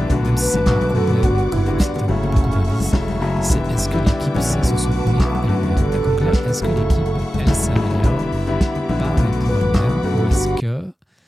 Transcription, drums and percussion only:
0.10 kick, closed hi-hat, muted conga
0.25 closed hi-hat, muted conga
0.38 open hi-hat
0.53 closed hi-hat, high conga
0.66 kick, snare, closed hi-hat
0.81 closed hi-hat, high conga
0.95 open hi-hat
1.09 closed hi-hat, low conga
1.23 kick, closed hi-hat, muted conga
1.38 closed hi-hat, muted conga
1.52 open hi-hat
1.66 closed hi-hat
1.80 kick, snare, closed hi-hat, muted conga
1.94 closed hi-hat, low conga
2.08 open hi-hat, high conga
2.23 closed hi-hat, low conga
2.36 kick, closed hi-hat
2.51 closed hi-hat
2.64 open hi-hat
2.80 closed hi-hat, high conga
2.93 kick, snare, closed hi-hat
3.08 closed hi-hat, muted conga, high conga
3.22 open hi-hat
3.36 closed hi-hat, low conga
3.50 kick, closed hi-hat, muted conga
3.64 closed hi-hat, muted conga
3.79 open hi-hat
3.93 closed hi-hat
4.06 kick, snare, closed hi-hat, muted conga
4.21 closed hi-hat, low conga
4.35 open hi-hat, high conga
4.50 closed hi-hat, low conga
4.63 kick, closed hi-hat
4.79 closed hi-hat
4.92 open hi-hat
5.07 closed hi-hat, high conga
5.20 kick, snare, closed hi-hat, muted conga
5.35 closed hi-hat, high conga
5.49 open hi-hat
5.63 closed hi-hat, low conga
5.77 kick, closed hi-hat
5.92 closed hi-hat
6.05 open hi-hat
6.20 closed hi-hat
6.33 kick, snare, closed hi-hat, muted conga
6.48 closed hi-hat, low conga
6.62 open hi-hat, high conga
6.77 closed hi-hat, low conga
6.90 kick, closed hi-hat, muted conga
7.06 closed hi-hat, muted conga
7.19 open hi-hat
7.34 closed hi-hat, high conga
7.47 kick, snare, closed hi-hat, muted conga
7.62 closed hi-hat, high conga
7.76 open hi-hat
7.90 closed hi-hat, low conga
8.04 kick, closed hi-hat
8.19 closed hi-hat
8.32 open hi-hat
8.47 closed hi-hat
8.61 kick, snare, closed hi-hat
8.75 closed hi-hat, low conga
8.89 open hi-hat, high conga
9.04 closed hi-hat, low conga
9.17 kick, closed hi-hat, muted conga
9.33 closed hi-hat, muted conga
9.45 open hi-hat
9.61 closed hi-hat, high conga
9.74 kick, snare, closed hi-hat
9.89 closed hi-hat, muted conga, high conga
10.03 open hi-hat
10.17 closed hi-hat, low conga
10.31 kick, closed hi-hat
10.46 closed hi-hat, muted conga

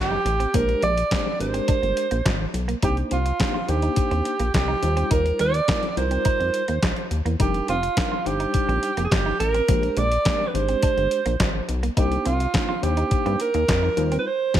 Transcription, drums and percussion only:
0.26 closed hi-hat
0.40 closed hi-hat
0.54 kick, closed hi-hat
0.69 closed hi-hat
0.82 closed hi-hat
0.98 closed hi-hat
1.11 kick, snare, clap, closed hi-hat
1.40 closed hi-hat
1.54 closed hi-hat
1.68 kick, closed hi-hat
1.83 closed hi-hat
1.97 closed hi-hat
2.11 closed hi-hat
2.26 kick, snare, clap, closed hi-hat
2.54 closed hi-hat
2.69 closed hi-hat
2.82 kick, closed hi-hat
2.97 closed hi-hat
3.11 closed hi-hat
3.26 closed hi-hat
3.40 kick, snare, clap, closed hi-hat
3.69 closed hi-hat
3.82 closed hi-hat
3.96 kick, closed hi-hat
4.11 closed hi-hat
4.25 closed hi-hat
4.40 closed hi-hat
4.54 kick, snare, clap, closed hi-hat
4.83 closed hi-hat
4.97 closed hi-hat
5.11 kick, closed hi-hat
5.26 closed hi-hat
5.39 closed hi-hat
5.54 closed hi-hat
5.68 kick, snare, clap, closed hi-hat
5.83 closed hi-hat
5.97 closed hi-hat
6.11 closed hi-hat
6.25 kick, closed hi-hat
6.41 closed hi-hat
6.54 closed hi-hat
6.68 closed hi-hat
6.83 kick, snare, clap, closed hi-hat
6.96 closed hi-hat
7.11 closed hi-hat
7.26 closed hi-hat
7.40 kick, closed hi-hat
7.54 closed hi-hat
7.68 closed hi-hat
7.83 closed hi-hat
7.97 kick, snare, clap, closed hi-hat
8.26 closed hi-hat
8.40 closed hi-hat
8.54 kick, closed hi-hat
8.69 closed hi-hat
8.83 closed hi-hat
8.97 closed hi-hat
9.11 kick, snare, clap, closed hi-hat
9.40 closed hi-hat
9.54 closed hi-hat
9.68 kick, closed hi-hat
9.83 closed hi-hat
9.97 closed hi-hat
10.12 closed hi-hat
10.25 kick, snare, clap, closed hi-hat
10.55 closed hi-hat
10.68 closed hi-hat
10.83 kick, closed hi-hat
10.98 closed hi-hat
11.11 closed hi-hat
11.26 closed hi-hat
11.40 kick, snare, clap, closed hi-hat
11.69 closed hi-hat
11.83 closed hi-hat
11.97 kick, closed hi-hat
12.12 closed hi-hat
12.26 closed hi-hat
12.40 closed hi-hat
12.54 kick, snare, clap, closed hi-hat
12.83 closed hi-hat
12.97 closed hi-hat
13.11 kick, closed hi-hat
13.26 closed hi-hat
13.40 closed hi-hat
13.54 closed hi-hat
13.68 kick, snare, clap, closed hi-hat
13.97 closed hi-hat
14.12 closed hi-hat
14.54 kick, snare, crash

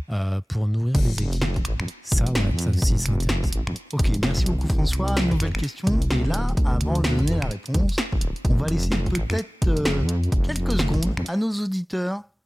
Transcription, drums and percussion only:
0.95 kick, closed hi-hat, crash
1.18 finger snap, closed hi-hat
1.33 closed hi-hat
1.42 snare
1.56 kick, closed hi-hat
1.65 finger snap, closed hi-hat
1.80 finger snap
1.88 closed hi-hat
2.12 kick, closed hi-hat
2.27 closed hi-hat
2.35 snare
2.59 closed hi-hat
2.73 closed hi-hat
2.82 kick, closed hi-hat
3.06 finger snap, closed hi-hat
3.20 closed hi-hat
3.29 snare
3.44 kick, closed hi-hat
3.53 closed hi-hat
3.67 finger snap
3.76 closed hi-hat
3.91 closed hi-hat
3.99 kick, closed hi-hat
4.14 closed hi-hat
4.23 snare
4.37 kick
4.46 closed hi-hat
4.61 closed hi-hat
4.70 kick, closed hi-hat
4.93 finger snap, closed hi-hat
5.08 closed hi-hat
5.17 snare
5.31 kick, closed hi-hat
5.40 finger snap, closed hi-hat
5.55 finger snap
5.64 closed hi-hat
5.87 kick, closed hi-hat
6.02 closed hi-hat
6.11 snare
6.34 closed hi-hat
6.49 closed hi-hat
6.57 kick, closed hi-hat
6.81 finger snap, closed hi-hat
6.95 closed hi-hat
7.04 snare
7.19 kick, closed hi-hat
7.28 closed hi-hat
7.42 finger snap
7.51 closed hi-hat
7.66 closed hi-hat
7.74 kick, closed hi-hat
7.89 closed hi-hat
7.98 snare
8.12 kick
8.21 closed hi-hat
8.36 closed hi-hat
8.45 kick, closed hi-hat
8.68 finger snap, closed hi-hat
8.83 closed hi-hat
8.92 snare
9.06 kick, closed hi-hat
9.15 finger snap, closed hi-hat
9.30 finger snap
9.39 closed hi-hat
9.62 kick, closed hi-hat
9.77 closed hi-hat
9.85 snare
10.09 closed hi-hat
10.23 closed hi-hat
10.32 kick, closed hi-hat
10.56 finger snap, closed hi-hat
10.70 closed hi-hat
10.79 snare
10.94 kick, closed hi-hat
11.03 closed hi-hat
11.17 finger snap
11.26 closed hi-hat

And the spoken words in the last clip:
pour nourrir les équipes, ça, ouais, ça aussi, c'est intéressant. Ok, merci beaucoup François. Nouvelle question. Et là, avant de donner la réponse, on va laisser peut-être quelques secondes à nos auditeurs